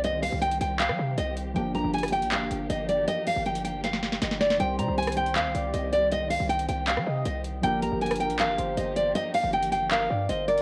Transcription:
<<
  \new Staff \with { instrumentName = "Nylon-string guitar" } { \time 4/4 \key c \minor \tempo 4 = 158 ees''8 f''8 g''8 g''8 f''4 ees''8 r8 | g''8 bes''8 aes''8 g''8 f''4 ees''8 d''8 | ees''8 f''8 g''8 g''8 f''4 ees''8 d''8 | g''8 bes''8 aes''8 g''8 f''4 ees''8 d''8 |
ees''8 f''8 g''8 g''8 f''4 ees''8 r8 | g''8 bes''8 aes''8 g''8 f''4 ees''8 d''8 | ees''8 f''8 g''8 g''8 f''4 ees''8 d''8 | }
  \new Staff \with { instrumentName = "Soft synth lead" } { \time 4/4 \key c \minor r1 | r1 | r1 | c''2~ c''8 d''4. |
r2 r8 ees''8 r4 | bes'2~ bes'8 c''4. | r2 bes'8 d''8 c''8 bes'8 | }
  \new Staff \with { instrumentName = "Synth keys" } { \time 4/4 \key c \minor <ees g c' g'>1 | <f bes d' g'>1~ | <f bes d' g'>1 | <ees g c' g'>1~ |
<ees g c' g'>1 | <f bes d' g'>1~ | <f bes d' g'>1 | }
  \new Staff \with { instrumentName = "String section" } { \time 4/4 \key c \minor << { g'1~ | g'1~ | g'1~ | g'1~ |
g'1 | g'1~ | g'1 | } \\ { <ees c'>1 | <f bes>1~ | <f bes>1 | <ees c'>1~ |
<ees c'>1 | <f bes>1~ | <f bes>1 | } >> }
  \new Staff \with { instrumentName = "808-style bass" } { \clef bass \time 4/4 \key c \minor c,8. c,8. c,8. g16 c8 c,4 | g,,8 bes,,16 g,,4 bes,,16. g,,16. g,,8 g,,4 | r8. g,,2~ g,,16 g,,4 | c,8 c16 c,4~ c,16 ees,16 c,16 c,8 c,4~ |
c,8. c,8. c,8. g16 c8 c,4 | g,,8 bes,,16 g,,4 bes,,16. g,,16. g,,8 g,,4 | r8. g,,4.~ g,,16 g,8 g,,4 | }
  \new DrumStaff \with { instrumentName = "Drums" } \drummode { \time 4/4 hh8 hho8 hh16 hh16 hh8 <hc hh>16 ss8. hh8 hh8 | hh8 hh8 hh32 hh32 <hh ss>32 hh32 hh16 hh16 <hc hh>8 hh8 hh8 hh8 | hh8 hho8 hh16 hh16 hh8 <hh sn>16 sn16 sn16 sn16 <hh sn>16 sn16 <hh sn>16 <hh sn>16 | hh8 hh8 hh32 hh32 <hh ss>32 hh32 hh16 hh16 <hc hh>8 hh8 hh8 hh8 |
hh8 hho8 hh16 hh16 hh8 <hc hh>16 ss8. hh8 hh8 | hh8 hh8 hh32 hh32 <hh ss>32 hh32 hh16 hh16 <hc hh>8 hh8 hh8 hh8 | hh8 hho8 hh16 hh16 hh8 <hc hh>4 hh8 hh16 hh16 | }
>>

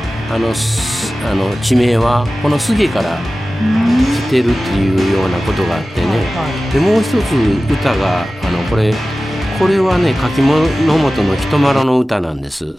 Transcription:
<<
  \new Staff \with { instrumentName = "Tonewheel organ" } { \time 4/4 \key c \lydian \tempo 4 = 122 r1 | r1 | <d' a' e''>1~ | <d' a' e''>8 <c' g' d''>4 <g d' a'>4 <a' e''>4.~ |
<a' e''>1~ | <a' e''>8 <c' g' d''>4 <d' a' e''>8 <c' g' d''>4 <d' a' e''>4 | }
  \new Staff \with { instrumentName = "Distorted electric guitar" } { \clef bass \time 4/4 \key c \lydian <d, a, d>4 <d, a,>8 <f, c f>8 <d, a, d>8 <a, e a>8 <d, a,>8 <d, a,>8 | <d, a,>8 <g, d g>8 <a, e a>8 <f, c f>4 <g, d g>4 <f, c f>8 | <d, a, d>8 r8 <f, c f>8 <d, a,>8 <d, a, d>4 <gis, ees gis>8 r8 | <a, e a>8 <c g c'>4 <g, d g>4 <d, a, d>8 <d, a,>8 <g, d g>8 |
<d, a, d>8 r8 <f, c f>8 <d, a,>8 <d, a, d>4 <gis, ees gis>8 r8 | <a, e a>8 <c g c'>4 <g, d g>8 <c g c'>4 <g, d g>8 <a, e a>8 | }
  \new Staff \with { instrumentName = "Distorted electric guitar" } { \clef bass \time 4/4 \key c \lydian r1 | r1 | <d, a, d>8 r8 <f, c f>8 <d, a,>8 <d, a, d>4 <gis, ees gis>8 r8 | <a, e a>8 <c g c'>4 <g, d g>4 <d, a, d>8 <d, a,>8 <g, d g>8 |
<d, a, d>8 r8 <f, c f>8 <d, a,>8 <d, a, d>4 <gis, ees gis>8 r8 | <a, e a>8 <c g c'>4 <g, d g>8 <c g c'>4 <g, d g>8 <a, e a>8 | }
  \new Staff \with { instrumentName = "Overdriven electric guitar" } { \clef bass \time 4/4 \key c \lydian <d, a, d>4 <d, a,>8 <f, c f>8 <d, a, d>8 <a, e a>8 <d, a,>8 <d, a,>8 | <d, a,>8 <g, d g>8 <a, e a>8 <f, c f>4 <g, d g>4 <f, c f>8 | <d, a, d>8 r8 <f, c f>8 <d, a,>8 <d, a, d>4 <gis, ees gis>8 r8 | <a, e a>8 <c g c'>4 <g, d g>4 <d, a, d>8 <d, a,>8 <g, d g>8 |
<d, a, d>8 r8 <f, c f>8 <d, a,>8 <d, a, d>4 <gis, ees gis>8 r8 | <a, e a>8 <c g c'>4 <g, d g>8 <c g c'>4 <g, d g>8 <a, e a>8 | }
  \new Staff \with { instrumentName = "Picked electric bass" } { \clef bass \time 4/4 \key c \lydian d,,4 d,,8 f,,8 d,,8 a,,8 d,,8 d,,8 | d,,8 g,,8 a,,8 f,,4 g,,4 f,,8 | d,,8 r8 f,,8 d,,8 d,,4 gis,,8 r8 | a,,8 c,4 g,,4 d,,8 d,,8 g,,8 |
d,,8 r8 f,,8 d,,8 d,,4 gis,,8 r8 | a,,8 c,4 g,,8 c,4 g,,8 a,,8 | }
  \new DrumStaff \with { instrumentName = "Drums" } \drummode { \time 4/4 <bd cymr>8 cymr8 cymr8 <bd cymr>8 <cymr sn>8 <bd cymr>16 sn16 cymr8 cymr8 | <bd cymr>8 <bd cymr>8 cymr8 <bd cymr>8 <cymr sn>8 <bd cymr>8 tommh8 toml16 sn16 | <cymc bd>8 cymc8 <cymc bd>8 <cymc bd>8 <cymc sn>8 cymc16 sn16 <cymc bd>8 cymc8 | <cymc bd>8 <cymc bd>8 cymc8 <cymc bd>8 <cymc sn>8 <cymc bd>16 sn16 <cymc bd>8 <cymc bd>8 |
<cymc bd>8 cymc8 <cymc bd>8 <cymc bd>8 <cymc sn>8 cymc16 sn16 <cymc bd>8 cymc8 | <cymc bd>8 <cymc bd>8 cymc8 <cymc bd>8 <cymc sn>8 cymc8 <cymc bd>8 sn16 sn16 | }
>>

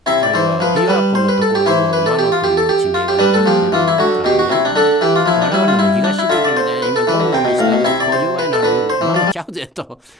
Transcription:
<<
  \new Staff \with { instrumentName = "Harpsichord" } { \time 6/8 \key c \major \tempo 4. = 77 << { e''16 d''16 c''8 b'16 a'16 b'8 c''16 b'16 a'16 g'16 | c''8 b'16 a'16 g'16 f'16 g'16 a'16 g'8 f'16 g'16 | b'16 a'16 g'8 f'16 e'16 fis'8 g'16 fis'16 e'16 d'16 | a'8 g'16 f'16 e'16 d'16 e'16 f'16 e'8 d'16 e'16 |
e''16 d''16 c''8 b'16 a'16 b'8 g''8 f''8 | e''16 d''16 c''8 b'16 a'16 b'8 c''8 d''8 | } \\ { e'4. r4. | e'2. | d'4. r4. | d'2. |
f'4. r4. | e'4. r4. | } >> }
  \new Staff \with { instrumentName = "Harpsichord" } { \clef bass \time 6/8 \key c \major c8 e8 f8 g4. | e2. | g8 f8 e8 d8 b,8 c8 | d8 e8 f8 g4. |
d4. e16 d16 c16 b,16 a,16 b,16 | c4. d8. e16 f16 g16 | }
>>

